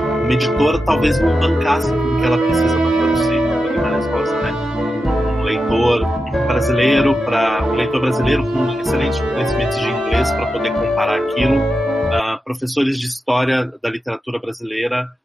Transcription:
Already playing: upright bass D2, accordion A3 D4 F4, clarinet A4
0.39 accordion A3 D4 F4
0.56 upright bass A1
0.72 upright bass A1
0.87 upright bass G#1, accordion A3 D4 F4, clarinet B4
1.04 upright bass F1
1.09 clarinet C5
1.20 upright bass E2, accordion G#3 B3 E4, viola D4
1.26 clarinet B4
1.57 clarinet G#4
1.68 accordion G#3 B3 E4
1.84 upright bass B1, viola E4
2.16 accordion G#3 B3 E4
2.22 clarinet B4
2.42 clarinet D5
2.48 upright bass E2, accordion G#3 B3 E4
2.53 clarinet C5
2.79 clarinet E5
2.86 clarinet D5
2.96 accordion G#3 B3 E4
3.01 clarinet C5
3.13 upright bass B1
3.19 clarinet D5
3.44 accordion G#3 B3 E4
3.49 clarinet B4
3.66 clarinet C5
3.71 viola C#4
3.75 upright bass D2, accordion A3 D4 F4, viola D4
3.80 clarinet B4
4.14 clarinet A4
4.25 accordion A3 D4 E4
4.42 upright bass A#1
4.73 accordion A3 D4 F4
4.78 clarinet B4
5.04 upright bass A1, accordion A3 C4 E4, viola C4
5.10 clarinet A4
5.53 accordion A3 C4 D4
5.69 upright bass E2
6.01 upright bass E2, accordion A3 C4 E4
6.16 upright bass D2
6.32 upright bass D2, accordion A3 D4 F4, viola E4, clarinet C#5
6.63 clarinet D5
6.80 accordion A3 D4 F4
6.97 upright bass A1
7.20 clarinet C#5
7.28 accordion A3 D4 F4, clarinet A#4
7.53 clarinet A#4
7.59 upright bass D2, accordion A3 D4 F4, clarinet A4
8.07 accordion A3 D4 F4
8.21 upright bass A1, viola F4
8.54 accordion A3 D4 F4
8.85 upright bass D2, accordion A3 D4 E4, viola G4, clarinet A#4
9.19 clarinet A4
9.33 accordion A3 D4 F4, clarinet C#5
9.48 upright bass A1, clarinet D5
9.65 clarinet E5
9.80 accordion A3 D4 F4
10.12 upright bass D2, accordion A3 D4 E4, clarinet F5
10.45 clarinet E5 F5
10.51 clarinet E5
10.58 accordion A3 D4 F4, clarinet D5
10.74 upright bass A1, clarinet D5
11.06 accordion A3 D4 F4, clarinet A4
11.33 clarinet D5
11.39 upright bass A1, accordion A3 C#4 E4, viola A4, clarinet C#5
11.71 clarinet D5
11.85 accordion A3 C#4 E4
12.03 upright bass E2

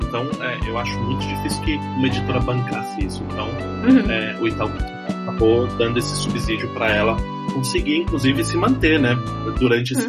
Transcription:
Already playing: transistor combo organ C#3 E4 A4 B4, clean electric guitar E3 C#4
0.01 clean electric guitar B3, lead electric guitar D5, kick, closed hi-hat
0.17 snare
0.31 clean electric guitar E3, lead electric guitar C#5, snare, closed hi-hat
0.61 picked electric bass G1, clean electric guitar G2, transistor combo organ B3 D4 G4, lead electric guitar B4, kick, closed hi-hat
0.77 snare
0.91 clean electric guitar G2, closed hi-hat
1.20 clean electric guitar D3, lead electric guitar A4, closed hi-hat
1.50 clean electric guitar G3, lead electric guitar A4, snare, closed hi-hat
1.66 kick
1.81 clean electric guitar B3, closed hi-hat
2.10 picked electric bass G1, clean electric guitar D4, lead electric guitar G4, closed hi-hat
2.41 clean electric guitar B3, kick, closed hi-hat
2.57 snare
2.71 clean electric guitar G3, snare, closed hi-hat
3.00 picked electric bass F#1, clean electric guitar F#3, transistor combo organ F#4 A4, kick, closed hi-hat
3.30 clean electric guitar F#3, lead electric guitar D5, closed hi-hat
3.60 clean electric guitar B3, lead electric guitar E5, closed hi-hat
3.89 clean electric guitar F#3, lead electric guitar D5, snare, closed hi-hat
4.05 kick, snare
4.18 clean electric guitar B3, lead electric guitar E5, closed hi-hat
4.35 snare
4.50 picked electric bass F#1, clean electric guitar D4, closed hi-hat
4.65 snare
4.77 clean electric guitar B3, lead electric guitar F#5, kick, closed hi-hat
5.07 clean electric guitar F#3, lead electric guitar E5, snare, closed hi-hat
5.38 picked electric bass G1, clean electric guitar G2, lead electric guitar D5, kick, closed hi-hat
5.42 transistor combo organ G4 B4
5.69 clean electric guitar G2, closed hi-hat
5.98 clean electric guitar D3, lead electric guitar C#5, closed hi-hat
6.27 clean electric guitar G3, lead electric guitar C#5, snare, closed hi-hat
6.44 kick
6.58 clean electric guitar B3, closed hi-hat
6.87 picked electric bass G1, clean electric guitar D4, lead electric guitar B4, closed hi-hat
7.18 clean electric guitar B3, kick, closed hi-hat
7.48 clean electric guitar G3, snare, closed hi-hat
7.78 clean electric guitar B3, kick, closed hi-hat
8.07 picked electric bass A1, clean electric guitar A2, transistor combo organ C#3 E4 A4, lead electric guitar C#5, kick, closed hi-hat
8.36 clean electric guitar E3, lead electric guitar D5, closed hi-hat
8.66 clean electric guitar E3, lead electric guitar C#5, snare, closed hi-hat
8.82 kick
8.97 clean electric guitar B3, lead electric guitar D5, closed hi-hat
9.26 picked electric bass A1, clean electric guitar C#4, closed hi-hat
9.56 clean electric guitar B3, lead electric guitar E5, kick, closed hi-hat

